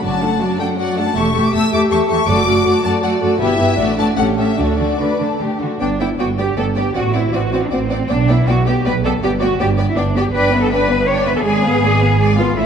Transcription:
0.03 F#1 F#2 F#3 F#4 D5 A5
0.22 A3 D4 A4 F#5
0.40 F#3 F#4 D5
0.59 A3 D4 A4 F#5 G5
0.78 F#3 F#4 D5 F#5
0.97 A3 D4 A4 F#5 A5
1.15 E1 E2 A3 G4 A4 E5 C#6
1.33 E2 A3 G4 A4 E5
1.45 D6
1.53 E2 A3 G4 A4 E5 E6
1.72 E2 A3 G4 A4 E5 D6
1.91 E2 A3 G4 A4 E5 C#6
2.09 E2 A3 G4 A4 E5 C#6
2.27 F#1 F#2 A3 F#4 A4 D5 D6
2.47 F#2 A3 F#4 A4 D5
2.65 F#2 A3 F#4 A4 D5
2.84 F#2 A3 F#4 A4 D5 A5
3.03 F#2 A3 F#4 A4 D5 F#5
3.22 F#2 A3 F#4 A4 D5
3.41 G1 G2 B3 E4 G4 B4 E5
3.60 G2 B3 E4 G4 B4
3.78 A1 A2 A3 D4 F#4 D5
3.97 A2 A3 D4 F#4 D5 A5
4.18 A1 A2 A3 C#4 G4 A4 F#5
4.38 A2 A3 C#4 G4 A4 E5
4.58 D2 D3 A3 D4 F#4 A4 D5
4.67 C#5
4.74 D5
4.79 D3 A3 D4 F#4 A4
4.99 D3 A3 D4 B4
5.20 D3 A3 D4 A4
5.40 D3 A3 D4 G4
5.61 D3 A3 D4 F#4
5.80 G1 B3 D4 D5 G5
6.00 B3 E4 D5 G5
6.19 G1 B3 F#4 D5 G5
6.38 B3 G4 D5 G5
6.57 G1 B3 A4 D5 G5
6.76 B3 G4 D5 G5
6.95 A1 C4 F#4 D5 F#5
7.13 C4 E4 D5 F#5
7.33 A1 C4 F#4 D5 F#5
7.52 C4 D5 F#5
7.64 D4
7.71 A1 C4 D5 F#5
7.90 C4 D5 F#5
8.09 B1 B3 D4 D5 G5
8.29 B3 E4 D5 G5
8.48 B1 B3 F#4 D5 G5
8.67 B3 G4 D5 G5
8.85 B1 B3 B4 D5 G5
9.04 B3 A4 D5 G5
9.23 G1 B3 G4 D5 G5
9.41 B3 F#4 D5 G5
9.60 G1 B3 G4 D5 G5
9.78 B3 D5 G5
9.89 E4
9.96 G1 B3 D4 D5 G5
10.16 B3 G4 D5 G5
10.34 G1 D4 B4 D5 G5
10.53 B3 B4 E5
10.62 A4
10.71 D4 B4 D5 G5
10.90 B3 B4 E5
11.08 D4 C#5 D5 G5
11.27 B3 B4 E5
11.36 A4
11.45 G#1 G#3 G#4 D5 G#5
11.64 B3 B4 F5
11.83 G#3 D5 G#5
12.01 B3 B4 F5
12.20 G#3 D5 G#5
12.37 B3 F4 B4 F5
12.56 A1 A3 E4 C#5 E5

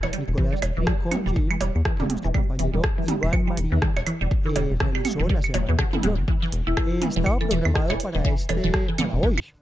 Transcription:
0.03 E1 E3, percussion blips, claves
0.13 G3, open hi-hat
0.28 E1
0.38 E3, kick
0.52 G3
0.62 E1, open hi-hat, percussion blips, high woodblock
0.77 E1 E3
0.87 G3, kick, cross-stick
1.11 E3, open hi-hat, mid tom, claves
1.26 E1 G3
1.36 kick
1.51 E3, claves, high woodblock
1.61 E1 G3, open hi-hat, percussion blips
1.75 E2
1.85 E3, kick, cross-stick
2.00 E1 G3, mid tom
2.10 open hi-hat, mid tom
2.24 E1 E3
2.34 G3, kick, high woodblock
2.59 E1 E3, open hi-hat
2.74 E1 G3
2.84 kick, cross-stick
2.98 E3
3.08 G3, open hi-hat, mid tom
3.23 E1, high woodblock
3.33 E3, kick, claves
3.47 G3
3.57 E1, open hi-hat
3.72 E2 E3
3.82 G3, kick, cross-stick
3.96 E1, percussion blips, claves
4.06 E3, open hi-hat, high woodblock
4.21 E1 G3
4.31 kick
4.46 E3
4.56 E1 G3, open hi-hat, percussion blips
4.70 E1
4.80 E3, kick, cross-stick
4.95 G3, high woodblock
5.05 open hi-hat, mid tom, claves
5.19 E1 E3
5.29 G3, kick
5.44 claves
5.54 E1 F#3, open hi-hat, percussion blips
5.69 E2 E3
5.79 F#3, kick, cross-stick, high woodblock
5.93 E4, mid tom
6.03 D1 F#3, open hi-hat, mid tom
6.18 G1
6.28 E3, kick
6.42 E3
6.52 E1, open hi-hat
6.67 E1 E3 E4
6.77 E3 E4, kick, cross-stick, high woodblock
7.02 E3, open hi-hat, mid tom
7.16 E1 E3
7.26 kick, claves
7.41 E3 A4
7.51 E1 E3, open hi-hat
7.65 E2, high woodblock
7.75 E3, kick, cross-stick
7.90 E1 E3, percussion blips, claves
8.00 open hi-hat
8.15 E1 E3
8.25 E3, kick
8.49 E1 E3 A4, open hi-hat, percussion blips, high woodblock
8.64 E1 E3 A4
8.74 kick, cross-stick
8.88 E3
8.98 E3, open hi-hat, mid tom, claves
9.13 E1
9.23 E3, kick

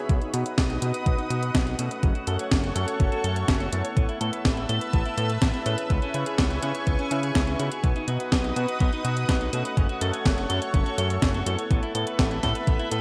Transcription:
Already playing: B3 D#4 F#4 B4
0.09 B1 B3 B4 D#5 F#5 D#6, kick, closed hi-hat
0.21 D#4, closed hi-hat
0.34 B2 B3 D#4 F#4 B4, closed hi-hat
0.46 B4, closed hi-hat
0.58 B1 B3, kick, snare, closed hi-hat
0.70 D#4, closed hi-hat
0.82 B2 B3 D#4 F#4 B4, closed hi-hat
0.94 B4, closed hi-hat
1.06 B1 B3, kick, closed hi-hat
1.18 D#4, closed hi-hat
1.30 B2 B3 D#4 F#4 B4, closed hi-hat
1.42 B4, closed hi-hat
1.55 B1 B3, kick, snare, closed hi-hat
1.67 D#4, closed hi-hat
1.79 B2 A3 C#4 F#4 A4, closed hi-hat
1.91 B4, closed hi-hat
2.03 F#1 C#4 A4 C#5 C#6, kick, closed hi-hat
2.15 F#4, closed hi-hat
2.27 F#2 A3 C#4 F#4 A4, closed hi-hat
2.39 C#5, closed hi-hat
2.51 F#1 C#4, kick, snare, closed hi-hat
2.63 F#4, closed hi-hat
2.76 F#2 A3 C#4 F#4 A4, closed hi-hat
2.88 C#5, closed hi-hat
3.00 F#1 C#4, kick, closed hi-hat
3.12 F#4, closed hi-hat
3.24 F#2 A3 C#4 F#4 A4, closed hi-hat
3.36 C#5, closed hi-hat
3.48 F#1 C#4, kick, snare, closed hi-hat
3.60 F#4, closed hi-hat
3.72 F#2 A3 B3 E4 A4, closed hi-hat
3.84 C#5, closed hi-hat
3.96 A1 B3 B4 E5 A5 E6, kick, closed hi-hat
4.09 E4, closed hi-hat
4.21 A2 A3 B3 E4 A4, closed hi-hat
4.33 B4, closed hi-hat
4.45 A1 B3, kick, snare, closed hi-hat
4.57 E4, closed hi-hat
4.69 A2 A3 B3 E4 A4, closed hi-hat
4.81 B4, closed hi-hat
4.93 A1 B3, kick, closed hi-hat
5.06 E4, closed hi-hat
5.17 A2 A3 B3 E4 A4, closed hi-hat
5.30 B4, closed hi-hat
5.42 A1 B3, kick, snare, closed hi-hat
5.54 A3 B3 E4 A4, closed hi-hat
5.66 A2 C#4 E4 G#4 A4 B4, closed hi-hat
5.78 B4, closed hi-hat
5.90 C#2 B3 G#5 C#6, kick, closed hi-hat
6.02 C#4, closed hi-hat
6.14 C#3 C#4 E4 G#4 B4, closed hi-hat
6.26 G#4, closed hi-hat
6.38 C#2 B3, kick, snare, closed hi-hat
6.50 C#4, closed hi-hat
6.63 C#3 C#4 E4 G#4 B4, closed hi-hat
6.75 G#4, closed hi-hat
6.87 C#2 B3, kick, closed hi-hat
6.99 C#4, closed hi-hat
7.11 C#3 C#4 E4 G#4 B4, closed hi-hat
7.23 G#4, closed hi-hat
7.35 C#2 B3, kick, snare, closed hi-hat
7.47 C#4, closed hi-hat
7.59 C#3 B3 D#4 E4 F#4 B4, closed hi-hat
7.72 G#4, closed hi-hat
7.84 B1 B3 B4 D#5 F#5 D#6, kick, closed hi-hat
7.96 D#4, closed hi-hat
8.08 B2 B3 D#4 F#4 B4, closed hi-hat
8.20 B4, closed hi-hat
8.32 B1 B3, kick, snare, closed hi-hat
8.44 D#4, closed hi-hat
8.56 B2 B3 D#4 F#4 B4, closed hi-hat
8.68 B4, closed hi-hat
8.80 B1 B3, kick, closed hi-hat
8.93 D#4, closed hi-hat
9.05 B2 B3 D#4 F#4 B4, closed hi-hat
9.17 B4, closed hi-hat
9.29 B1 B3, kick, snare, closed hi-hat
9.41 D#4, closed hi-hat
9.53 B2 A3 C#4 F#4 A4, closed hi-hat
9.65 B4, closed hi-hat
9.77 F#1 C#4 A4 C#5 C#6, kick, closed hi-hat
9.89 F#4, closed hi-hat
10.01 F#2 A3 C#4 F#4 A4, closed hi-hat
10.13 C#5, closed hi-hat
10.25 F#1 C#4, kick, snare, closed hi-hat
10.38 F#4, closed hi-hat
10.50 F#2 A3 C#4 F#4 A4, closed hi-hat
10.62 C#5, closed hi-hat
10.74 F#1 C#4, kick, closed hi-hat
10.86 F#4, closed hi-hat
10.98 F#2 A3 C#4 F#4 A4, closed hi-hat
11.10 C#5, closed hi-hat
11.22 F#1 C#4, kick, snare, closed hi-hat
11.34 F#4, closed hi-hat
11.46 F#2 A3 B3 E4 A4, closed hi-hat
11.59 C#5, closed hi-hat
11.70 A1 B3 B4 E5 B5, kick, closed hi-hat
11.83 E4, closed hi-hat
11.95 A2 A3 B3 E4 A4, closed hi-hat
12.07 B4, closed hi-hat
12.19 A1 B3, kick, snare, closed hi-hat
12.31 E4, closed hi-hat
12.43 A2 A3 B3 E4 A4, kick, snare, closed hi-hat
12.55 B4, closed hi-hat
12.67 A1 B3, kick, closed hi-hat
12.79 E4, closed hi-hat
12.91 A2 A3 B3 E4 A4, closed hi-hat

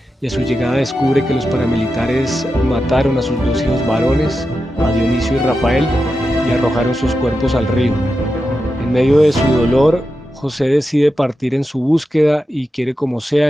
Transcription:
0.31 E1 E2 G3 D4 E4 E5, taiko
0.59 E1 E2 E3
0.72 E2 G3
0.88 F#4 F#5
1.01 E2 E3
1.06 G4 G5
1.14 E1 E2 G3
1.26 E2 G3 F#4 F#5
1.42 E1 E2 G3 D4 E5
1.48 E4
1.56 E2 G3
1.70 E1 E2 E3
1.84 E2 G3
1.99 E1 E2 G3
2.13 E2 E3
2.27 E1 E2 G3
2.53 E1 E2 G3 D4 B4, taiko
2.58 B3 B4
2.83 E1 E2 E3
2.96 E2 G3, taiko
3.25 E2 E3
3.38 E1 E2 G3 D4 D5, taiko
3.52 E2 G3
3.66 E1 E2 G3 D4 E4 E5, taiko
3.80 E2 G3
3.95 E1 E2 E3
4.08 E2 G3, taiko
4.22 E1 E2 G3
4.36 E2 E3
4.49 E1 E2 G3
4.77 A1 A2 E3 C4 E4 E5, taiko
5.06 A1 A2 C3
5.20 A2 E3, taiko
5.33 F#4 F#5
5.49 A2 C3 G4
5.53 G5
5.61 A1 A2 E3, taiko
5.71 F#4 F#5
5.75 A2 E3
5.88 A1 A2 E3 C4 E4 E5, taiko
6.05 A2 E3
6.19 A1 A2 C3
6.31 A2 E3, taiko
6.47 A1 A2 E3
6.61 A2 C3
6.73 A1 A2 E3 C4 C5
7.02 A1 A2 E3 C4 C5, taiko, reverse cymbal
7.32 A1 A2 C3
7.47 A2 E3, taiko
7.60 G2, taiko low-mid
7.75 C3, taiko low-mid
7.89 A1 E3, taiko
8.05 E3, taiko low-mid
8.19 A1 A2 E3 C4, taiko
8.35 E3
8.39 B2
8.48 A1 C3, taiko low-mid
8.58 A2
8.63 E3, taiko
8.78 A1 G2 E3
8.94 C3
9.08 A1 E3
9.34 E1 E2 G3 D4 E4 E5, impact

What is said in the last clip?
y a su llegada descubre que los paramilitares mataron a sus dos hijos varones, a Dionisio y Rafael, y arrojaron sus cuerpos al río. En medio de su dolor, José decide partir en su búsqueda y quiere como sea